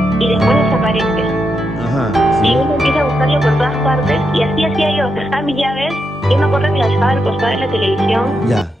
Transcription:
0.00 0.44 D2 medium
0.00 0.40 A2 medium
0.00 0.43 F#3 medium
0.00 0.11 A3 medium
0.00 0.44 D4 medium
0.00 0.99 A4 medium
0.00 0.45 D5 medium
0.00 2.81 E5 medium
0.00 0.98 A5 loud
0.00 0.44 D6 loud
0.00 0.23 E6 loud
0.12 0.98 A3 medium
0.40 2.16 A1 medium
0.40 2.17 A2 medium
0.40 2.18 C#5 medium
0.40 2.17 C#6 loud
0.70 2.17 E3 medium
0.99 2.17 A3 medium
0.99 2.18 A4 loud
0.99 2.17 A5 loud
1.29 1.85 C#4 medium
1.58 2.81 E4 medium
1.86 2.17 C#4 medium
2.13 2.80 E1 medium
2.13 2.81 E2 medium
2.13 3.43 G4 medium
2.13 3.43 G5 loud
2.48 2.82 C4 medium
2.79 3.41 D2 medium
2.79 5.89 D5 medium
2.79 5.89 D6 loud
3.09 3.43 B3 medium
3.09 3.73 D4 medium
3.41 4.11 D2 medium
3.41 4.08 A4 medium
3.41 4.06 A5 loud
3.73 4.11 C4 medium
3.73 4.05 D4 medium
4.03 6.21 G1 medium
4.03 6.22 G2 medium
4.03 6.96 G3 soft
4.03 6.52 B3 medium
4.03 6.81 D4 soft
4.07 6.26 A4 medium
4.07 6.25 A5 medium
4.74 6.37 G4 medium
4.74 7.97 G5 medium
5.90 8.02 D5 medium
5.90 8.02 D6 loud
6.22 7.97 G1 medium
6.22 7.97 G2 medium
6.22 6.82 B4 medium
6.22 6.81 B5 medium
6.38 6.67 G4 medium
6.53 7.08 B3 medium
6.68 7.24 G4 soft
6.82 7.68 D4 medium
6.82 8.01 B4 medium
6.82 8.00 B5 loud
6.97 7.54 G3 medium
7.10 7.38 B3 medium
7.25 7.82 G4 medium
7.39 8.00 B3 medium
7.39 8.62 A4 medium
7.39 8.38 A5 medium
7.55 8.26 G3 medium
7.69 8.01 D4 medium
7.83 7.98 G4 medium
7.98 8.62 G1 medium
7.98 8.62 G2 medium
7.98 8.62 G4 medium
7.98 8.62 G5 medium
8.14 8.41 A3 medium
8.27 8.62 G3 medium
8.42 8.62 A3 medium
8.56 8.62 C4 medium
8.56 8.62 F#4 medium
8.56 8.62 F#5 loud

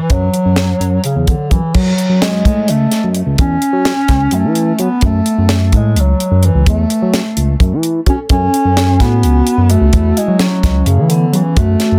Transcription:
0.00 0.13 E3 medium
0.10 0.29 F#2 medium
0.10 1.04 F#3 medium
0.10 kick medium
0.10 closed hi-hat medium
0.34 closed hi-hat medium
0.45 0.74 F#2 medium
0.56 snare medium
0.56 closed hi-hat medium
0.80 0.99 F#2 medium
0.80 closed hi-hat medium
1.04 1.29 C#3 medium
1.04 closed hi-hat medium
1.16 1.35 E2 medium
1.27 1.52 D3 medium
1.27 kick medium
1.27 closed hi-hat medium
1.51 1.61 F#2 medium
1.51 1.76 E3 medium
1.51 kick medium
1.51 closed hi-hat soft
1.74 1.93 F#2 medium
1.74 2.23 F#3 medium
1.74 kick medium
1.74 crash medium
1.98 closed hi-hat medium
2.09 2.47 F#2 medium
2.21 2.71 G#3 loud
2.21 snare loud
2.21 closed hi-hat medium
2.45 2.70 A2 medium
2.45 kick medium
2.45 closed hi-hat medium
2.68 2.87 C#2 medium
2.68 3.16 A3 medium
2.68 closed hi-hat medium
2.92 snare soft
2.92 closed hi-hat medium
3.04 3.22 F#2 medium
3.15 closed hi-hat soft
3.26 3.36 C#2 medium
3.38 3.57 E2 medium
3.38 4.36 C#4 loud
3.38 kick medium
3.38 closed hi-hat medium
3.62 closed hi-hat medium
3.73 3.92 F#3 medium
3.85 snare loud
3.85 closed hi-hat medium
4.08 4.28 C#2 medium
4.08 kick medium
4.08 snare soft
4.08 closed hi-hat medium
4.31 4.46 F#2 loud
4.31 4.83 A3 medium
4.31 closed hi-hat medium
4.45 4.72 E3 medium
4.55 closed hi-hat medium
4.79 4.89 F#3 medium
4.79 5.04 B3 medium
4.79 closed hi-hat medium
5.01 5.21 F#2 medium
5.01 kick medium
5.01 closed hi-hat medium
5.05 5.77 A3 loud
5.26 closed hi-hat medium
5.38 5.74 F#2 medium
5.49 snare loud
5.49 closed hi-hat medium
5.72 5.96 A2 medium
5.72 6.02 G#3 medium
5.72 kick medium
5.72 closed hi-hat medium
5.95 6.14 C#2 medium
5.95 closed hi-hat medium
6.00 6.47 F#3 medium
6.20 closed hi-hat medium
6.31 6.50 F#2 medium
6.43 6.68 E3 medium
6.43 closed hi-hat medium
6.55 6.64 C#2 medium
6.66 6.85 E2 loud
6.66 7.57 A3 medium
6.66 kick medium
6.66 closed hi-hat medium
6.90 closed hi-hat medium
7.02 7.21 F#3 medium
7.14 snare loud
7.14 closed hi-hat medium
7.37 7.55 C#2 medium
7.37 closed hi-hat medium
7.60 7.74 F#2 loud
7.60 kick medium
7.60 closed hi-hat medium
7.73 8.00 E3 medium
7.83 closed hi-hat medium
8.06 8.16 F#3 medium
8.06 8.19 C#4 medium
8.06 8.18 A4 medium
8.06 kick medium
8.06 closed hi-hat medium
8.29 8.48 F#2 loud
8.29 9.03 C#4 loud
8.29 8.97 A4 medium
8.29 kick medium
8.29 closed hi-hat medium
8.54 closed hi-hat medium
8.65 9.02 F#2 medium
8.77 snare loud
8.77 closed hi-hat medium
9.00 9.24 A2 loud
9.00 9.72 B3 medium
9.00 9.68 F#4 medium
9.00 kick medium
9.00 snare soft
9.00 closed hi-hat medium
9.23 9.42 C#2 loud
9.23 closed hi-hat medium
9.47 closed hi-hat medium
9.57 9.77 F#2 medium
9.69 10.19 A3 loud
9.69 10.17 F#4 medium
9.69 closed hi-hat medium
9.81 9.91 C#2 medium
9.93 10.12 E2 medium
9.93 kick loud
9.93 closed hi-hat medium
10.17 10.41 G#3 medium
10.17 10.40 E4 medium
10.17 closed hi-hat medium
10.28 10.47 F#3 medium
10.39 10.88 F#3 medium
10.39 10.87 C#4 medium
10.39 snare loud
10.39 closed hi-hat medium
10.63 10.82 C#2 medium
10.63 kick medium
10.63 snare soft
10.63 closed hi-hat medium
10.86 10.99 F#2 loud
10.86 11.11 C#3 medium
10.86 11.11 A3 medium
10.86 closed hi-hat medium
10.98 11.26 E3 medium
11.09 11.37 D3 medium
11.09 11.34 B3 medium
11.09 closed hi-hat medium
11.33 11.60 E3 medium
11.33 11.42 F#3 medium
11.33 11.57 C#4 medium
11.33 closed hi-hat medium
11.57 11.76 F#2 medium
11.57 11.98 A3 loud
11.57 11.98 F#4 medium
11.57 kick medium
11.57 closed hi-hat medium
11.80 snare soft
11.80 closed hi-hat medium
11.92 11.98 F#2 medium

